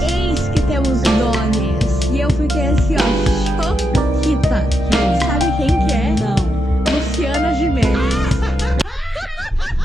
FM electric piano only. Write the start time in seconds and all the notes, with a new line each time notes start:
Already playing: C3 C4 F4 A4 D5
1.03 C3 C4 F4 A4
1.07 D5
2.50 F5
2.96 G3 D4 F4 G#4 G5
3.01 B4
3.27 G#5
3.47 G5
3.93 C3 C4 D#4 A#4
3.98 D5
4.90 C3 C4 D#4 A#4
4.95 D5
7.81 C3 C4 F4 A4
7.85 B4
8.78 C3 C4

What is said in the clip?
Eis que temos nomes. E eu fiquei assim, ó, choquita. Quem? Sabe quem que é? Não. Luciana Gimenez.